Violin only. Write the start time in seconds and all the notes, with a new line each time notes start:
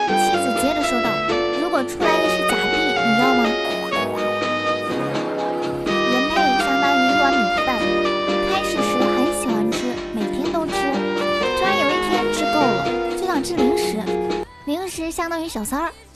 0.10 G5
0.34 F5
0.84 E5
1.31 D5
2.02 D#5
2.50 F#5
2.96 F5
3.45 D#5
3.92 C#5
4.17 D#5
5.88 D#5
6.36 G5
6.60 F5
7.57 D#5
8.05 D5
8.54 D#5
8.78 D5
10.72 G4
10.96 A#4
11.21 D5
11.43 C5
11.68 C#5
11.90 F#4
12.17 A#4
12.38 F5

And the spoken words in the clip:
妻子接着说道：“如果出来的是假币，你要吗？”原配相当于一碗米饭，开始时很喜欢吃，每天都吃。突然有一天吃够了，就想吃零食。零食相当于小三儿，